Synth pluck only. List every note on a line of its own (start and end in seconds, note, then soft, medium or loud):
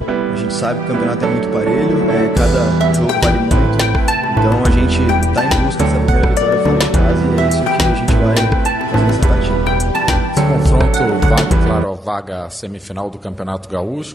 2.81 2.91 E5 medium
3.09 3.20 G5 medium
3.23 3.34 G5 medium
3.80 3.92 G5 medium
4.08 4.49 A5 loud
5.09 5.20 G5 medium
5.38 5.48 A5 medium
5.51 5.63 G5 medium
6.08 6.20 F#5 medium
6.37 6.78 D5 medium
7.38 7.48 E5 medium
7.66 7.77 G5 medium
7.80 7.92 G5 medium
8.37 8.49 G5 medium
8.66 9.07 A5 medium
9.67 9.77 G5 medium
9.95 10.05 A5 medium
10.08 10.20 G5 medium
10.94 11.06 F#5 medium
11.22 11.34 F#5 medium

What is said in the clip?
A gente sabe que o campeonato é muito parelho, é, cada jogo vale muito. Então a gente está em busca dessa primeira vitória fora de casa e é isso que a gente vai fazer nessa partida. Esse confronto vale, claro, a vaga semifinal do Campeonato Gaúcho.